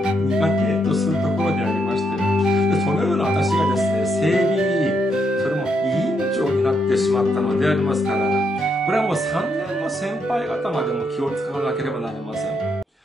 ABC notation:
X:1
M:4/4
L:1/8
Q:1/4=112
K:Dmix
V:1 name="Pan flute"
g e2 z e g a2 | a g3 g b e2 | e d2 c2 e2 c | G6 g2 |
f2 d2 d2 B2 | A2 B A2 z e2 |]
V:2 name="Twelve-string acoustic guitar"
G,, E G, B, G,, E G, G | G,, E G, B, G,, E G, G | C, E G, C C, E G, G | G,, D G, B, G,, D G, G |
[D,d] F A, D D, F A, d | [D,d] F A, D D, F A, G,, |]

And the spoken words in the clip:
苦手とするところでありまして、でそのような私がですね、整備委員、それも委員長になってしまったのでありますから、これはもう3年の先輩方までも気を使わなければなりません。